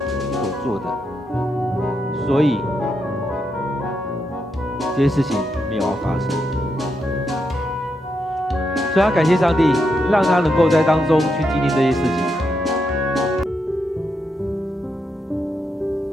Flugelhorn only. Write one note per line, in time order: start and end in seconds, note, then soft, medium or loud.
0.00 0.55 C#5 medium
0.53 0.82 B4 medium
0.80 1.05 A#4 medium
1.04 1.29 G#4 medium
1.28 1.50 F#4 medium
1.51 1.79 F#4 medium
1.78 2.52 B4 medium
2.51 2.81 A#4 medium
2.79 2.91 G#4 medium
2.90 3.04 D#5 medium
3.03 3.31 C#5 medium
3.29 3.53 B4 medium
3.53 3.82 A#4 medium
3.81 4.28 C#5 medium
4.57 4.83 B4 medium
4.82 5.09 C#5 medium
5.07 5.34 B4 medium
5.32 5.58 D#5 medium
5.56 5.81 C#5 medium
5.85 6.50 B4 medium
6.55 6.77 A#4 medium
6.79 7.00 D#5 medium
7.02 7.32 C#5 medium
7.30 7.52 A#4 medium
7.53 7.98 B4 medium
8.04 8.55 F#4 medium
8.54 9.05 C#5 medium
9.03 9.27 B4 medium
9.29 9.38 A#4 medium
9.51 9.95 A#4 medium
10.00 10.48 A#4 medium
10.47 10.89 C5 loud
10.87 10.95 F5 medium
10.94 11.45 D#5 medium
11.44 11.92 F5 medium
11.93 12.41 F4 medium
12.40 13.43 C#5 medium